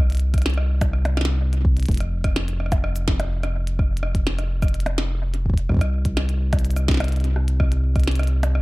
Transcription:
0.00 1.86 C2 medium
0.10 closed hi-hat soft
0.12 closed hi-hat soft
0.15 closed hi-hat soft
0.17 closed hi-hat soft
0.20 closed hi-hat soft
0.34 kick medium
0.34 cross-stick soft
0.34 closed hi-hat medium
0.38 cross-stick soft
0.38 closed hi-hat medium
0.42 cross-stick soft
0.42 snare loud
0.42 closed hi-hat soft
0.46 closed hi-hat soft
0.50 closed hi-hat soft
0.54 cross-stick medium
0.54 closed hi-hat soft
0.81 kick loud
0.81 closed hi-hat medium
0.81 percussion blips medium
0.81 cabasa medium
0.93 cross-stick medium
1.05 closed hi-hat soft
1.05 percussion blips medium
1.17 cross-stick medium
1.17 snare medium
1.21 snare medium
1.25 snare loud
1.53 closed hi-hat soft
1.65 kick loud
1.77 closed hi-hat soft
1.80 closed hi-hat soft
1.83 closed hi-hat soft
1.86 closed hi-hat soft
1.89 5.67 F1 medium
1.89 kick loud
1.89 closed hi-hat soft
1.91 closed hi-hat soft
1.94 closed hi-hat medium
1.97 cross-stick medium
1.97 closed hi-hat medium
2.00 closed hi-hat medium
2.24 kick medium
2.24 cross-stick medium
2.24 closed hi-hat medium
2.36 snare loud
2.48 closed hi-hat soft
2.60 cross-stick medium
2.66 cross-stick soft
2.72 kick loud
2.72 cross-stick soft
2.72 closed hi-hat medium
2.72 percussion blips medium
2.72 cabasa medium
2.78 cross-stick soft
2.84 cross-stick medium
2.96 closed hi-hat soft
2.96 cabasa medium
3.08 kick loud
3.08 snare loud
3.20 cross-stick medium
3.20 closed hi-hat medium
3.20 percussion blips medium
3.43 cross-stick medium
3.43 closed hi-hat soft
3.67 closed hi-hat medium
3.79 kick loud
3.79 cross-stick medium
3.97 closed hi-hat soft
4.03 cross-stick medium
4.15 kick medium
4.15 closed hi-hat medium
4.27 snare loud
4.39 cross-stick medium
4.39 closed hi-hat soft
4.62 kick loud
4.62 cross-stick medium
4.62 closed hi-hat soft
4.62 cabasa medium
4.68 closed hi-hat soft
4.74 closed hi-hat soft
4.80 closed hi-hat medium
4.86 closed hi-hat soft
4.86 percussion blips loud
4.98 snare loud
5.34 closed hi-hat soft
5.46 kick medium
5.50 kick medium
5.54 kick medium
5.54 closed hi-hat medium
5.69 8.62 C2 medium
5.69 kick soft
5.69 cross-stick medium
5.72 kick medium
5.74 kick medium
5.77 kick medium
5.79 kick medium
5.79 cross-stick medium
5.79 closed hi-hat medium
6.05 kick medium
6.05 closed hi-hat medium
6.17 cross-stick medium
6.17 snare loud
6.29 closed hi-hat medium
6.53 kick loud
6.53 closed hi-hat medium
6.53 percussion blips medium
6.53 cabasa soft
6.59 closed hi-hat soft
6.59 cabasa soft
6.65 closed hi-hat soft
6.65 cabasa soft
6.71 closed hi-hat soft
6.71 cabasa medium
6.76 cross-stick medium
6.76 closed hi-hat soft
6.76 cabasa medium
6.88 kick loud
6.88 snare loud
6.91 snare medium
6.94 snare medium
6.97 cross-stick medium
6.97 snare medium
6.97 closed hi-hat medium
6.97 percussion blips loud
7.04 closed hi-hat medium
7.08 closed hi-hat soft
7.12 closed hi-hat soft
7.16 closed hi-hat soft
7.20 closed hi-hat soft
7.24 closed hi-hat soft
7.36 cross-stick medium
7.48 closed hi-hat medium
7.60 kick loud
7.60 cross-stick medium
7.72 closed hi-hat medium
7.96 kick medium
7.96 cross-stick medium
7.96 closed hi-hat soft
8.00 closed hi-hat soft
8.04 snare loud
8.04 closed hi-hat soft
8.07 closed hi-hat soft
8.11 closed hi-hat medium
8.15 cross-stick medium
8.15 closed hi-hat medium
8.19 closed hi-hat soft
8.23 closed hi-hat soft
8.27 closed hi-hat soft
8.43 closed hi-hat medium
8.43 percussion blips medium
8.43 cabasa medium
8.55 cross-stick medium

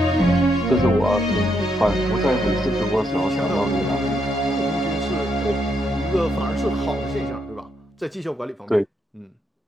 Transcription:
0.00 0.14 F1 medium
0.00 0.14 F2 medium
0.00 0.22 D#4 medium
0.00 0.48 F4 soft
0.00 0.47 C#5 soft
0.00 0.48 C#5 soft
0.22 0.68 F1 medium
0.22 0.68 F2 medium
0.22 0.62 C#4 medium
0.49 0.76 F4 soft
0.49 0.76 C#5 soft
0.63 0.76 A#3 soft
0.76 1.22 F#1 medium
0.76 1.22 F#2 medium
0.76 1.03 C4 medium
1.03 1.30 A#3 medium
1.03 1.57 D#4 soft
1.03 1.57 C#5 soft
1.03 1.58 D#5 soft
1.31 1.77 F#1 soft
1.31 1.77 F#2 soft
1.31 1.58 G#3 medium
1.58 3.01 F#3 medium
1.58 1.86 D#4 soft
1.58 1.86 C#5 soft
1.58 1.86 D#5 soft
1.86 2.34 G#1 medium
1.86 2.34 G#2 soft
1.86 2.14 D#4 soft
1.86 2.14 C5 soft
1.86 2.14 D#5 soft
2.15 2.71 D#4 soft
2.15 2.71 C5 soft
2.15 2.71 D#5 soft
2.43 2.92 G#1 soft
2.43 2.92 G#2 soft
2.72 3.00 D#4 soft
2.72 3.00 C5 soft
2.72 3.01 D#5 soft
3.01 7.17 C#2 soft
3.01 7.18 C#2 soft
3.01 7.17 C#3 soft
3.01 7.18 C#4 soft
3.01 7.18 C#5 soft
3.01 7.18 F5 soft

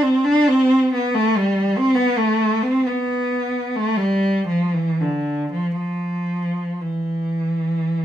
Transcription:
0.02 0.23 C4 medium
0.24 0.46 D4 medium
0.48 0.91 C4 medium
0.94 1.13 B3 medium
1.14 1.33 A3 medium
1.37 1.77 G3 medium
1.78 1.98 C4 medium
1.95 2.18 B3 medium
2.18 2.62 A3 medium
2.62 2.85 C4 medium
2.87 3.78 B3 medium
3.76 4.00 A3 medium
3.97 4.48 G3 medium
4.48 4.73 F3 medium
4.74 4.99 E3 medium
5.01 5.51 D3 medium
5.52 5.75 F3 medium
5.76 6.80 F3 medium
6.81 8.04 E3 soft

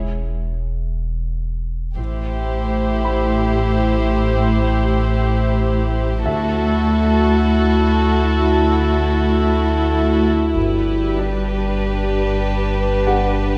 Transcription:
0.00 1.98 E1 soft
1.97 2.66 A1 soft
1.97 6.28 A1 medium
1.97 6.23 A2 soft
1.97 6.23 E4 soft
1.97 6.23 G4 soft
1.97 6.22 C5 soft
1.97 6.23 C5 soft
1.97 6.23 E5 soft
3.05 5.15 B5 soft
6.26 6.94 D2 soft
6.26 10.57 D2 medium
6.26 10.31 D2 soft
6.26 11.23 E4 soft
6.26 10.55 F#4 soft
6.26 10.31 F#4 soft
6.26 10.31 A4 soft
6.26 10.55 A4 soft
6.26 8.37 E5 soft
6.26 10.51 E5 soft
10.55 13.57 G1 medium
10.55 11.23 G1 soft
10.55 13.57 G2 soft
10.55 13.57 G4 soft
10.55 13.57 B4 soft
10.55 13.57 D5 soft
11.28 13.57 D4 soft
13.07 13.57 G4 soft
13.07 13.57 F#5 soft

